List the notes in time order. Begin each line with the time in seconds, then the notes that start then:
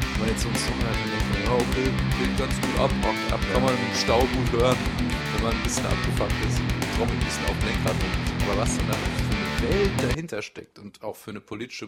0.02 C2 C3 G3, kick, crash
0.15 C2 C3 G3, kick
0.27 C2 C3 G3, kick
0.41 C2 C3 G3, kick
0.53 D2 D3 A3, snare, crash
0.67 C2 C3 G3, kick
0.80 C2 C3 G3, kick
0.94 A2 A3 E4 A4, kick
1.07 crash
1.20 C2 C3 G3, kick, snare
1.33 G2 G3 D4, kick
1.46 C2 C3 G3, kick
1.58 C2 C3 G3, snare, crash
1.72 G2 G3 D4, kick
1.86 C2 C3 G3, kick
1.98 C2 C3 G3, kick
2.11 C2 C3 G3, kick, crash
2.23 C2 C3 G3, kick
2.28 C3
2.37 C2 C3 G3, kick
2.49 C2 C3 G3, kick
2.61 D2 D3 A3, snare, crash
2.76 C2 C3 G3, kick
2.89 C2 C3 G3, kick
3.02 A2 A3 E4 A4, kick
3.16 crash
3.29 C2 C3 G3, kick
3.40 G2 G3 D4, kick
3.55 C2 C3 G3, kick
3.68 G2 G3 D4 G4, snare, crash
3.94 G2 G3 D4 G4, snare
4.08 floor tom
4.20 E1 E2 B2, kick, crash
4.34 E1 E2 B2, kick
4.47 E1 E2 B2, kick
4.60 E1 E2 B2, kick
4.71 G1 G2 D3, snare, crash
4.86 E1 E2 B2, kick
4.99 E1 E2 B2, kick
5.12 D2 D3 A3 D4, kick
5.26 crash
5.38 E1 E2 B2, kick
5.48 C2 C3 G3, kick
5.53 C3 G3
5.65 E1 E2 B2, kick
5.74 E2 B2, snare, crash
5.79 E1 E2 B2
5.89 B1 B2 F#3, kick
5.93 B2 F#3
6.04 E1 E2 B2, kick
6.16 E1 E2, kick
6.20 E2 B2
6.29 E1 E2 B2, kick, crash
6.34 B2
6.42 E1 E2 B2, kick
6.47 E2 B2
6.55 E1 E2 B2, kick
6.60 E2 B2
6.70 E1 E2, kick
6.74 B2
6.82 G1 G2 D3, snare, crash
6.87 G2 D3
6.95 E1 E2 B2, kick
7.08 E1 E2 B2, kick
7.21 D2 D3 A3, kick
7.26 D4
7.33 crash
7.47 E1 E2 B2, kick
7.61 C2 C3 G3, kick
7.74 E1 E2 B2, kick
7.87 E1 E2 B2, snare, crash
7.91 E2 B2
8.01 B1 B2 F#3, kick
8.14 E1 E2 B2, kick
8.27 E1 E2 B2, kick
8.40 E1 E2 B2, kick, crash
8.53 E1 E2 B2, kick
8.66 E1 E2 B2, kick
8.79 E1 E2 B2, kick
8.91 G1 G2 D3, snare, crash
9.05 E1 E2 B2, kick
9.19 E1 E2 B2, kick
9.32 D2 D3 A3 D4, kick
9.45 crash
9.57 E1 E2 B2, kick
9.72 C2 C3 G3, kick
9.83 E1 E2 B2, kick
9.96 E1 E2 B2, snare, crash
10.09 B1 B2 F#3, kick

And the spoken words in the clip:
Wenn man jetzt so einen Song hört, dann denkt man, ja, okay, geht ganz gut ab. Rockt ab, Kann ja. man im Stau gut hören, wenn man ein bisschen abgefuckt ist und trommelt ein bisschen auf dem Lenkrad rum. Aber was dann da wirklich für eine Welt dahinter steckt und auch für eine politische